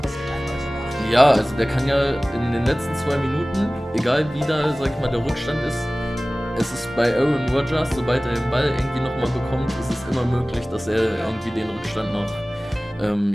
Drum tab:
CC |x-----------|------------|------------|------------|
HH |--x-x-x-x-x-|x-x-x-x-x-x-|x-x-x-x-x-x-|x-x-x-------|
SD |------o-----|------o-----|------o-----|------o-ooo-|
BD |o---------o-|o---------o-|o---------o-|o---o-------|

CC |------------|
HH |x-x-x-x-x-x-|
SD |------r-----|
BD |o---------o-|